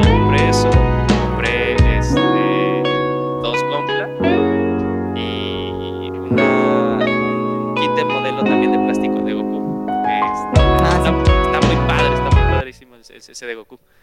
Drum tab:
HH |xxxxxx|------|------|------|
SD |---o--|------|------|------|
BD |o-o--o|------|------|------|

HH |------|xxxxxx|
SD |------|---o--|
BD |------|o-o--o|